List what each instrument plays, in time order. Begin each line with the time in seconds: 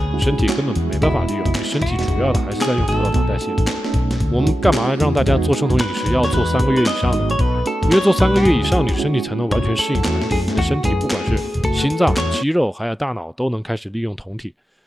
Already playing: fingered electric bass D2, clean electric guitar G#4
0.13 fm electric piano G#3 C#4 E4 F#4
0.22 kick, closed hi-hat
0.39 analog polysynth C#4 E4 F#4 G#4, kick, closed hi-hat
0.48 fm electric piano G#3 C#4 E4 F#4, snare, clap, closed hi-hat
0.75 fingered electric bass E2, analog polysynth C#4 E4 F#4 G#4, closed hi-hat
0.93 fingered electric bass D2, closed hi-hat
1.02 fingered electric bass E1, fm electric piano G#3 B3 F#4 D#5, analog polysynth D#4 F#4 G#4, clean electric guitar E4, kick, closed hi-hat
1.28 analog polysynth D#4 F#4 G#4, closed hi-hat
1.45 fingered electric bass F#1, fm electric piano G#3 B3 F#4 D#5, kick, closed hi-hat
1.55 snare, clap, closed hi-hat
1.72 snare
1.82 fingered electric bass E1, clean electric guitar F#4, kick, closed hi-hat
1.98 fm electric piano G#3 B3 D#4 F#4, snare, closed hi-hat
2.08 fingered electric bass F#1, analog polysynth D#4 F#4 G#4, kick, closed hi-hat
2.34 fm electric piano G#3 B3 D#4 F#4, kick, closed hi-hat
2.51 analog polysynth D#4 F#4 G#4, closed hi-hat
2.61 clean electric guitar G#4, snare, clap, closed hi-hat
2.78 fingered electric bass G#1, kick
2.87 fingered electric bass G#1, fm electric piano G#3 B3 D#4 F#4, analog polysynth D#4 F#4 G#4, clean electric guitar A4, closed hi-hat
3.05 fingered electric bass A1, closed hi-hat
3.14 fingered electric bass B1, analog polysynth B3 D#4 A4, kick, closed hi-hat
3.41 fm electric piano A3 C#4 D#4 F#4, closed hi-hat
3.58 fingered electric bass A1, analog polysynth B3 D#4 A4, kick, closed hi-hat
3.67 snare, clap, closed hi-hat
3.84 fm electric piano A3 C#4 D#4 A4, snare
3.94 fingered electric bass B1, kick, closed hi-hat
4.11 snare, closed hi-hat
4.20 fingered electric bass D2, kick, closed hi-hat
4.38 fm electric piano G#3 C#4 E4 F#4
4.47 kick, closed hi-hat
4.64 analog polysynth C#4 E4 F#4 G#4, kick, closed hi-hat
4.73 fm electric piano G#3 C#4 E4 F4, snare, clap, closed hi-hat
4.81 fm electric piano F#4
5.00 fingered electric bass E2, analog polysynth C#4 E4 F#4 G#4, closed hi-hat
5.17 fingered electric bass D2, closed hi-hat
5.26 fm electric piano G#3 B3 D#4 F#4, analog polysynth D#4 F#4 G#4, kick, closed hi-hat
5.53 analog polysynth D#4 F#4 G#4, closed hi-hat
5.70 fingered electric bass F#2, fm electric piano G#3 B3 D#4 F#4, kick, closed hi-hat
5.80 clean electric guitar B4, snare, clap, closed hi-hat
5.97 snare
6.06 fingered electric bass D#2, kick, closed hi-hat
6.23 fm electric piano G#3 B3 D#4 F#4, clean electric guitar C#5, snare, closed hi-hat
6.32 fingered electric bass E2, analog polysynth D#4 F#4 G#4, clean electric guitar B4, kick, closed hi-hat
6.59 fm electric piano G#3 B3 D#4 G#4, kick, closed hi-hat
6.76 analog polysynth D#4 F#4 G#4, clean electric guitar B4, closed hi-hat
6.86 clean electric guitar D#5, snare, clap, closed hi-hat
7.03 fingered electric bass F#2, kick
7.12 fingered electric bass G#1, fm electric piano G#3 B3 D#4 F#4, analog polysynth D#4 F#4 G#4, closed hi-hat
7.30 fingered electric bass A1, clean electric guitar C#5, closed hi-hat
7.39 fingered electric bass B1, analog polysynth B3 D#4 A4, clean electric guitar B4, kick, closed hi-hat
7.66 fm electric piano A3 C#4 D#4 F#4, clean electric guitar A4, closed hi-hat
7.83 fingered electric bass A1, analog polysynth B3 D#4 A4, kick, closed hi-hat
7.92 clean electric guitar C#5, snare, clap, closed hi-hat
8.09 fm electric piano A3 C#4 D#4 F#4
8.19 fingered electric bass B1, clean electric guitar B4, kick, closed hi-hat
8.36 clean electric guitar G#4, snare, closed hi-hat
8.45 fingered electric bass D2, kick, closed hi-hat
8.62 fm electric piano G#3 C#4 E4 F#4
8.72 kick, closed hi-hat
8.89 analog polysynth C#4 E4 F#4 G#4, kick, closed hi-hat
8.97 fm electric piano G#3 C#4 E4 F#4, clean electric guitar F#4
9.51 fingered electric bass F#1, analog polysynth A3 E4 F#4, fm electric piano A3 C#4 E4 G#4, clean electric guitar C#5, kick, closed hi-hat
9.78 fm electric piano A3 C#4 E4, clean electric guitar A4, muted fingered electric bass stroke, closed hi-hat
9.95 fingered electric bass F#2, analog polysynth A3 E4 F#4, kick, closed hi-hat
10.04 fingered electric bass E2, fm electric piano A3 C#4 E4 F#4, analog polysynth A3 E4 F#4, snare, clap, closed hi-hat
10.22 snare
10.31 fingered electric bass F#2, fm electric piano A3 C#4 E4 A4, clean electric guitar G#4, kick, open hi-hat
10.48 analog polysynth A3 E4 F#4, snare, closed hi-hat
10.58 fingered electric bass E2, clean electric guitar F#4, kick, closed hi-hat
10.84 fingered electric bass F#2, fm electric piano A3 C#4 E4 B4, clean electric guitar G#4, kick, closed hi-hat
11.01 closed hi-hat
11.10 muted fingered electric bass stroke, snare, clap, closed hi-hat
11.28 fingered electric bass F#1, kick
11.37 open hi-hat
11.54 fingered electric bass E1, closed hi-hat
11.63 fingered electric bass F#1, analog polysynth A3 E4 F#4, clean electric guitar A4, kick, closed hi-hat
11.90 muted fingered electric bass stroke, closed hi-hat
12.07 fingered electric bass F#2, analog polysynth A3 E4 F#4, kick, closed hi-hat
12.16 fingered electric bass E2, analog polysynth A3 E4 F#4, clean electric guitar C#5, snare, clap, closed hi-hat
12.34 snare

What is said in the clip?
身体根本没办法利用，你身体主要的还是在用葡萄糖代谢。我们干嘛让大家做生酮饮食要做三个月以上呢？因为做三个月以上，你的身体才能完全适应酮体。你的身体不管是心脏、肌肉还有大脑，都能开始利用酮体。